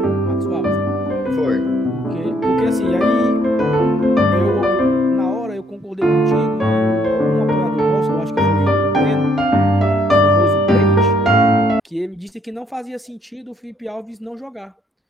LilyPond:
<<
  \new Staff \with { instrumentName = "Grand piano" } { \time 2/4 \key c \major \tempo 4 = 102 << { g'4 d''8. c''16 | b'2 | a'16 b'8 c''16 d''8. c''16 | b'16 a'8 c''16 d''16 c''16 b'16 d''16 |
c''4. r8 | \key d \minor f'8 a'8 cis''8. c''16~ | c''8 bes'8 a'4 | bes'8 d''8 g''8. f''16~ |
f''8 e''8 d''4 | g'8 bes'8 f''8. e''16 | } \\ { r2 | r2 | r2 | r2 |
r2 | a4 <a e'>4 | <a d'>2 | <g d'>4 <c' d'>4 |
<bes d'>2 | <bes ees'>4 <a cis'>4 | } >> }
  \new Staff \with { instrumentName = "Grand piano" } { \time 2/4 \key c \major \tuplet 3/2 { g,8 <g c' e'>8 <g c' e'>8 g,8 <g b d'>8 <g b d'>8 } | \tuplet 3/2 { c8 <g c' e'>8 <g c' e'>8 b,8 <gis d' e'>8 <gis d' e'>8 } | \tuplet 3/2 { c8 <a c' e'>8 <a c' e'>8 <a c' e'>8 <a c' e'>8 <a c' e'>8 } | \tuplet 3/2 { d8 <a c' f'>8 <a c' f'>8 g,8 <g b f'>8 <g b f'>8 } |
<c c' e'>4 r4 | \key d \minor d8 d'8 a,8 a8 | d8 d'8 d8 d'8 | g,8 g8 d8 d'8 |
g,8 g8 g,8 g8 | g,8 g8 a,8 a8 | }
>>